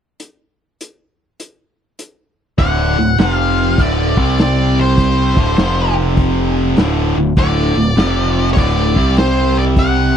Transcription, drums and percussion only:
0.20 closed hi-hat
0.81 closed hi-hat
1.40 closed hi-hat
1.99 closed hi-hat
2.58 kick, open hi-hat
3.18 snare, open hi-hat
3.78 kick, open hi-hat
4.17 kick
4.38 snare, open hi-hat
4.98 kick, open hi-hat
5.37 kick
5.57 snare, open hi-hat
6.17 kick, open hi-hat
6.77 snare, open hi-hat
7.37 kick, open hi-hat
7.97 snare, open hi-hat
8.57 kick, open hi-hat
8.96 kick
9.17 snare, open hi-hat
9.76 kick, open hi-hat

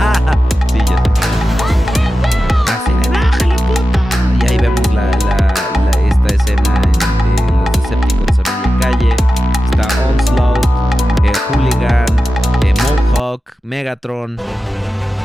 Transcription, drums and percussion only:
0.14 closed hi-hat, low woodblock
0.33 kick, low woodblock
0.51 kick, closed hi-hat
0.61 low woodblock
0.69 closed hi-hat
0.80 low woodblock
0.87 closed hi-hat
0.97 low woodblock
1.05 kick
1.16 closed hi-hat
1.23 clap, closed hi-hat, low woodblock
1.41 low woodblock
1.59 closed hi-hat, low woodblock
1.70 kick
1.88 low woodblock
1.95 kick, closed hi-hat
2.06 low woodblock
2.24 low woodblock
2.32 closed hi-hat
2.50 kick, low woodblock
2.68 clap, closed hi-hat, low woodblock
2.86 low woodblock
3.04 closed hi-hat
3.15 low woodblock
3.22 kick
3.33 low woodblock
3.40 kick, closed hi-hat
3.51 low woodblock
3.58 closed hi-hat
3.76 closed hi-hat, low woodblock
3.94 kick, low woodblock
4.12 clap, closed hi-hat, low woodblock
4.41 low woodblock
4.48 closed hi-hat
4.59 kick, low woodblock
4.77 closed hi-hat, low woodblock
4.84 kick, closed hi-hat, low woodblock
5.13 low woodblock
5.21 closed hi-hat
5.31 low woodblock
5.39 kick
5.49 low woodblock
5.57 clap, closed hi-hat
5.75 low woodblock
5.93 closed hi-hat, low woodblock
6.11 kick, low woodblock
6.29 kick, closed hi-hat
6.40 low woodblock
6.47 closed hi-hat
6.58 low woodblock
6.65 closed hi-hat
6.76 low woodblock
6.83 kick
6.94 closed hi-hat
7.01 clap, closed hi-hat, low woodblock
7.20 low woodblock
7.38 closed hi-hat, low woodblock
7.48 kick
7.66 low woodblock
7.74 kick, closed hi-hat
7.84 low woodblock
8.03 low woodblock
8.10 closed hi-hat
8.28 kick, low woodblock
8.46 clap, closed hi-hat, low woodblock
8.64 low woodblock
8.82 closed hi-hat
8.93 low woodblock
9.00 kick
9.11 low woodblock
9.18 kick, closed hi-hat
9.29 low woodblock
9.37 closed hi-hat
9.55 closed hi-hat, low woodblock
9.72 kick, low woodblock
9.83 closed hi-hat
9.90 clap, closed hi-hat, low woodblock
10.19 low woodblock
10.27 closed hi-hat
10.37 kick, low woodblock
10.55 low woodblock
10.63 kick, closed hi-hat, low woodblock
10.92 low woodblock
10.99 closed hi-hat
11.10 low woodblock
11.17 kick
11.28 low woodblock
11.35 clap, closed hi-hat
11.53 low woodblock
11.71 closed hi-hat, low woodblock
11.89 kick, low woodblock
12.07 kick, closed hi-hat
12.18 low woodblock
12.25 closed hi-hat
12.36 low woodblock
12.44 closed hi-hat
12.54 low woodblock
12.62 kick
12.76 clap, closed hi-hat
12.80 closed hi-hat, low woodblock
12.82 closed hi-hat
12.85 closed hi-hat
12.87 closed hi-hat
12.98 low woodblock
13.16 closed hi-hat, low woodblock

